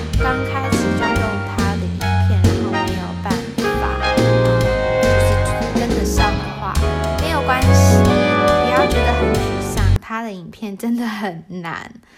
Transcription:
Already playing: upright bass D#2
0.13 kick, ride
0.18 saxophone section G3 C4 D#4 A#4
0.29 upright bass G2
0.62 saxophone section A#3 D#4 G4 C#5
0.72 upright bass F2, upright piano D#3 G3 A#3 C4 G4, snare, hi-hat pedal, ride
0.78 saxophone section A#3 D#4 G4 C5
1.00 trumpet section A#4 C#5 F5 A#5, muted upright bass stroke
1.06 saxophone section G3 C#4 F4 A#4
1.15 upright bass G2, ride
1.58 upright bass F2, snare, hi-hat pedal, ride
2.00 upright bass F#2, trumpet section A#4 E5 F#5 G#5, ride
2.43 upright bass G#2, upright piano E3 G#3 A#3 C#4 F#4, snare, hi-hat pedal, ride
2.71 trumpet section D#5 F5 G5 A#5
2.87 upright bass F2, ride
3.30 upright bass C#2, snare, hi-hat pedal, ride
3.58 saxophone section D#3 C4 G4 G#4, snare, ride
3.74 upright bass C2
4.01 saxophone section G#3 D#4 C5, trumpet section D#5 F5 G5 G#5
4.05 saxophone section G4
4.17 upright bass A#1, upright piano F3 G#3 C4 D#4 G4, snare, hi-hat pedal, ride
4.45 ride
4.59 upright bass G#1, trombone section D#3 F#3 C4, saxophone section D#4 C5, ride
4.64 saxophone section G#3 F#4
4.89 muted upright bass stroke
5.03 upright bass F#1, snare, hi-hat pedal, ride
5.32 ride
5.46 upright bass G#1, trumpet section C5 D#5 F#5 G#5
5.60 snare
5.75 snare
5.89 upright bass C2, upright piano F#3 G#3 C4 D#4 G#4, snare, hi-hat pedal
6.17 trumpet section B4 C#5 E5 G#5, kick, crash
6.33 upright bass C#2
6.75 upright bass D#2, hi-hat pedal, ride
6.79 trombone section B2 G#3 E4, saxophone section B3 C#4 E4 G#4
7.04 ride
7.18 upright bass E2, trombone section E3 G#3 B3, ride
7.23 saxophone section G#3 C#4 E4 B4
7.62 upright bass F#2, trombone section E3 G#3 C#4, saxophone section B3 E4 G#4 C#5, hi-hat pedal, ride
7.90 upright piano F#3 G#3 B3 D4 G#4, ride
8.05 trombone section F#3 B3 D4, saxophone section B3 F#4 G#4 D5, ride
8.48 upright bass E2, hi-hat pedal, ride
8.76 upright piano F3 A3 B3 D4 G4, trombone section F#3 B3 D4, saxophone section B3 F#4 G#4 D5, ride
8.91 upright bass D2, trombone section D3 F3 B3, saxophone section A3 D4 F4 B4, ride
9.20 trombone section D3 F3 A3, upright piano F3 A3 B3 D4 G4, saxophone section F3 B3 D4 A4
9.34 upright bass G1, trombone section B2 D3 G3, saxophone section F3 B3 D4 G4, hi-hat pedal, ride
9.76 upright bass F#1, ride

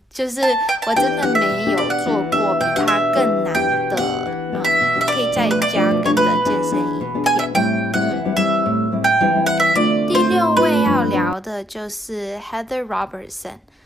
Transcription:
0.43 mandolin A5
0.69 mandolin G5
0.82 mandolin A5
0.96 nylon-string guitar E3 B3 D4 G4, mandolin G5
1.22 nylon-string guitar B3 D4 G4, mandolin F#5
1.35 mandolin E5
1.51 nylon-string guitar B2
1.66 nylon-string guitar B3 D4 G4
1.78 mandolin D5
1.90 mandolin F#5
2.06 nylon-string guitar E3 B3 D4 G4
2.32 nylon-string guitar B3 D4 G4, mandolin E5
2.60 nylon-string guitar B2, mandolin G5
2.75 nylon-string guitar B3 D4 G4, mandolin F#5
2.88 mandolin E5
3.15 nylon-string guitar E3 B3 D4 G4
3.55 nylon-string guitar B3 D4 G4, mandolin G5
3.71 nylon-string guitar B2
3.97 nylon-string guitar B3 D4 G4, mandolin F#5
4.26 nylon-string guitar E3
4.52 nylon-string guitar B3 D4 G4
4.64 mandolin E5
4.81 nylon-string guitar B2
4.96 nylon-string guitar B3 D4 G4
5.01 mandolin E5
5.08 mandolin D5
5.36 nylon-string guitar B2 F3 A3 D4
5.51 mandolin B4
5.62 mandolin D5
5.75 nylon-string guitar F3 A3 D4
5.91 nylon-string guitar B2
6.05 nylon-string guitar F3 A3 D4, mandolin C#5
6.17 nylon-string guitar F3 A3 D4, mandolin B4
6.45 nylon-string guitar E3 B3 D4 G#4
6.71 nylon-string guitar B3 D4 G#4
7.01 nylon-string guitar B2
7.14 nylon-string guitar B3 D4 G#4
7.26 mandolin G#5
7.39 mandolin E5
7.55 nylon-string guitar A2 G3 C4 E4, mandolin G5
7.94 nylon-string guitar G3 C4 E4, mandolin F#5
8.11 nylon-string guitar E3
8.25 nylon-string guitar G3 C4 E4
8.37 nylon-string guitar G3 C4 E4, mandolin E5
8.66 nylon-string guitar A2
8.92 nylon-string guitar G3 C4 E4
9.04 mandolin G5
9.21 nylon-string guitar E3 G3 C4 E4
9.35 nylon-string guitar G3 C4 E4
9.46 mandolin F#5
9.60 mandolin E5
9.75 nylon-string guitar D3 A3 C4 F4, mandolin D5
10.14 nylon-string guitar A3 C4 F4, mandolin C5
10.30 nylon-string guitar A2
10.57 nylon-string guitar A3 C4 F4, mandolin B4
10.85 nylon-string guitar G2 F3 B3 D4
11.12 nylon-string guitar F3 B3 D4

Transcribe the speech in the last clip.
就是我真的没有做过比它更难的，嗯，可以在家跟的健身影片。嗯，第六位要聊的就是 Heather Robertson。